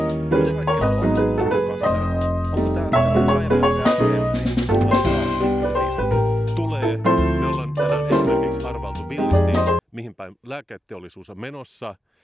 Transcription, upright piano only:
Already playing: E3 G3 A#3 C#4
0.31 E3 G3 A#3 C#4 B4
0.35 G#4
0.67 A#4 C#5
0.81 B4 D#5
1.02 F#3 G#3 B3 D#4
1.17 G#4 B4
1.38 F#4 A4
1.46 A4
1.51 G#4 B4
1.81 D5 D#5
1.85 C5
2.56 G3 A3 C4 D#4
2.93 C#5 E5
3.14 G#3 B3 C#4 F#4
3.28 G#4 C#5
3.50 G#3 B3 C#4 G#4 B4
3.63 G#4 C#5
3.85 B4 D#5
3.99 A3 C#4 D#4 G#4
4.69 A3 B3 D4 F4 G4 A4
4.91 G4 C5
5.04 B2 G3 D4 E4
5.40 G3 B3 D4 G4
5.62 B4 D5
5.75 G4 C5
5.98 G4 B4
6.11 G4 A#4
6.82 E4 A4
7.04 F3 A3 C4 E4 C5
7.08 A4
7.77 B4 D5
7.89 A4 D5
8.10 G3 A#3 C#4 E4 A4 C5
8.27 G4 A#4
9.18 G#3 C4 D#4 G4
9.32 G#4 D5
9.55 C5 D#5
9.67 G#4 C5

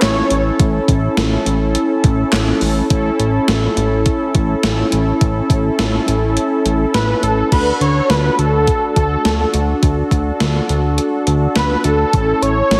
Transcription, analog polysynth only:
Already playing: C#4 E4 A4
2.90 C#4 E4 A4
7.52 D4 F#4 A4
12.13 C#4 E4 A4

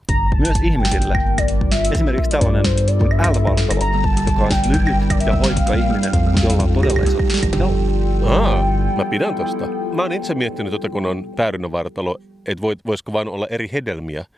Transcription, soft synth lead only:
0.09 A#5
0.32 A5
0.79 G5
1.38 D5
1.72 E5
2.31 D5
2.65 C5
2.88 D5
3.11 E5
3.81 A#5
4.04 A5
4.51 G5
5.10 D5
5.21 E5
5.44 F5
7.53 G5

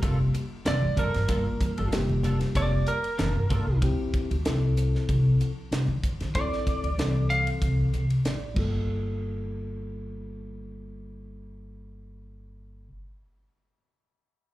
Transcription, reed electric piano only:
Already playing: G3 A#3 F4 G4
1.28 G3 A#3 F4 A#4
1.92 G3 A#3 F4 G4
3.83 F3 C4 E4 G4
4.45 F3 C4 E4 A4
6.36 F3 C4 E4 A4
6.98 E3 F3 C4 A4
8.25 D5
8.54 G3 A#3 F4
8.59 A4

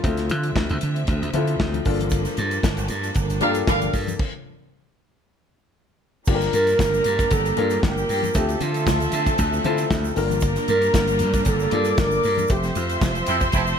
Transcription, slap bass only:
0.04 D2
0.31 D3
0.56 D2
0.70 D2
0.83 D3
1.08 D2
1.22 D2
1.34 D3
1.60 D2
1.86 G1
2.38 G2
2.64 G1
2.78 G1
2.90 G2
3.16 G1
3.30 G1
3.42 G2
3.67 G1
3.94 G2
6.27 G1
6.53 G2
6.79 G1
7.05 G2
7.31 G1
7.58 G2
7.83 G1
8.09 G2
8.35 D2
8.61 D3
8.87 D2
9.13 D3
9.39 D2
9.65 D3
9.91 D2
10.17 G1
10.68 G2
10.94 G1
11.20 G2
11.46 G1
11.72 G2
11.98 G1
12.25 G2
12.50 F1
12.76 F2
13.01 F1
13.28 F2
13.53 F1

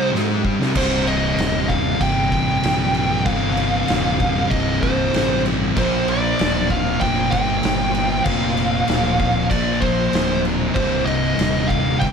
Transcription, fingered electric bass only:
0.76 C1
1.38 D#1
2.01 G1
2.32 A1
2.64 A#1
3.26 G1
3.89 D#1
4.51 C1
5.14 A1
5.77 A#1
6.40 D1
7.02 F1
7.33 G1
7.64 G1
8.26 F1
8.88 D1
9.51 A#1
10.13 D1
10.76 C1
11.38 D#1
12.02 G1

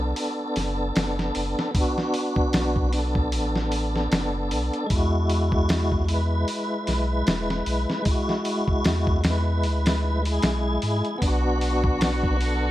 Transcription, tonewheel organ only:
Already playing: B3 D4 A4
1.71 B3
1.76 D4
1.80 F#4
2.89 B3
2.94 D4
2.99 A4
4.86 G#3
4.91 E4
4.96 F#4
6.04 G#3
6.09 E4
6.14 B4
8.02 G#3
8.07 E4
8.11 F#4
9.21 G#3
9.26 E4
9.30 B4
10.22 G#3
10.27 E4
10.32 G#4
11.18 B3
11.23 D4
11.28 F#4
12.36 B3
12.41 D4
12.46 A4

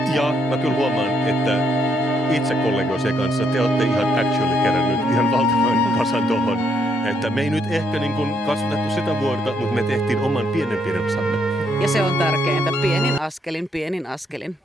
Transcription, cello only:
0.15 C3
1.08 C3
1.99 C3
2.93 C3
4.01 C3
5.01 A#2
6.03 A#2
7.14 G#2
8.31 G#2
9.45 G#2
10.58 G#2
11.68 C#3
12.73 C#3

